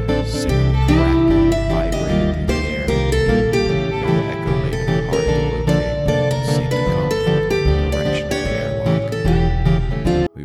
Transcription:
Already playing: upright bass A1, steel-string acoustic guitar A4
0.08 steel-string acoustic guitar D3 F3 C4 D4 A4
0.33 steel-string acoustic guitar C4 D4 A4
0.47 upright bass C2, steel-string acoustic guitar C3 E3 D4 G4
0.74 violin A4
0.88 steel-string acoustic guitar C3 E3 D4 E4 G4, violin G4
1.28 upright bass G1, steel-string acoustic guitar C3 E3 D4 G4
1.52 steel-string acoustic guitar E5
1.70 steel-string acoustic guitar C3 E3 D4 G4
1.92 steel-string acoustic guitar E3 D4 G4 D#5
2.07 upright bass D#2, steel-string acoustic guitar D#3 G3 A#3 F4 G4
2.47 upright bass D2, steel-string acoustic guitar D#3 G3 A#3 F4 G4 C5
2.87 upright bass C2, steel-string acoustic guitar D#3 G3 A#3 F4 G4 A#4
3.12 steel-string acoustic guitar A4
3.26 upright bass A#1, steel-string acoustic guitar D#3 G3 A#3 F4 G4
3.52 steel-string acoustic guitar A#3 F4 G4
3.66 upright bass A1, steel-string acoustic guitar C#3 E3 A3 C#4 G4
3.91 violin A4
4.05 steel-string acoustic guitar C#3 E3 A3 C#4 G4, violin E4
4.46 upright bass E1, steel-string acoustic guitar C#3 E3 A3 C#4 G4
4.73 steel-string acoustic guitar A4
4.87 steel-string acoustic guitar C#3 E3 A3 C#4 G4
5.11 steel-string acoustic guitar A3 C#4 G4 A#4
5.26 upright bass A#1, steel-string acoustic guitar D3 F3 A#3 D4 A4
5.67 steel-string acoustic guitar D3 F3 A#3 D4 A4 D5
6.06 upright bass F1, steel-string acoustic guitar D3 F3 A#3 D4 A4 D5
6.31 steel-string acoustic guitar A#4
6.47 steel-string acoustic guitar D3 F3 A#3 D4 A4
6.71 steel-string acoustic guitar A#3 D4 A4 B4
6.86 upright bass G1, steel-string acoustic guitar D3 F3 B3 D4 G4
7.11 steel-string acoustic guitar A4
7.26 steel-string acoustic guitar D3 F3 B3 D4 G4
7.50 steel-string acoustic guitar G4
7.65 upright bass D2, steel-string acoustic guitar D3 F3 B3 D4 G4
7.92 steel-string acoustic guitar D5
8.05 steel-string acoustic guitar D3 F3 B3 D4 G4
8.31 steel-string acoustic guitar B3 D4 G4 C#5
8.45 upright bass A1, steel-string acoustic guitar C#3 E3 A3 C#4 G4
8.86 steel-string acoustic guitar C#3 E3 A3 C#4 G4
9.12 steel-string acoustic guitar A4
9.24 upright bass E1, steel-string acoustic guitar C#3 E3 A3 C#4 G4
9.65 steel-string acoustic guitar C#3 E3 A3 C#4 G4
9.91 steel-string acoustic guitar A3 C#4 G4
10.05 upright bass D2, steel-string acoustic guitar D3 F3 C4 D4 F4 A4

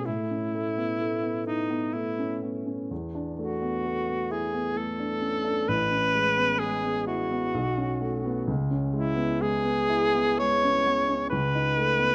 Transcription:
0.05 grand piano A2, alto saxophone E4
0.31 grand piano C#4
0.55 grand piano A3
0.77 grand piano B3
1.01 grand piano A3
1.23 grand piano B3
1.47 alto saxophone D#4, grand piano E4
1.70 grand piano B3
1.93 grand piano A3, alto saxophone E4
2.19 grand piano C#4
2.43 grand piano B3
2.66 grand piano C#4
2.91 grand piano E2
3.15 grand piano D4
3.39 grand piano A3, alto saxophone F#4
3.62 grand piano B3
3.85 grand piano A3
4.09 grand piano B3
4.31 grand piano E4, alto saxophone G#4
4.54 grand piano B3
4.76 grand piano A3, alto saxophone A4
5.00 grand piano D4
5.22 grand piano C#4
5.45 grand piano D4
5.68 grand piano A1, alto saxophone B4
5.91 grand piano C#4
6.15 grand piano G#3
6.37 grand piano B3
6.59 grand piano G#3, alto saxophone G#4
6.84 grand piano B3
7.07 grand piano E4, alto saxophone F#4
7.31 grand piano B3
7.54 grand piano B1
7.77 grand piano C#4
8.01 grand piano A3
8.25 grand piano B3
8.47 grand piano C#2
8.71 grand piano C#4
8.93 grand piano G#3, alto saxophone E4
9.16 grand piano B3
9.40 grand piano G#3, alto saxophone G#4
9.64 grand piano B3
9.89 grand piano E4
10.15 grand piano B3
10.39 grand piano G#3, alto saxophone C#5
10.64 grand piano C#4
10.87 grand piano B3
11.09 grand piano C#4
11.30 grand piano C#2, alto saxophone B4
11.55 grand piano D#4
11.77 grand piano A3
11.99 grand piano B3

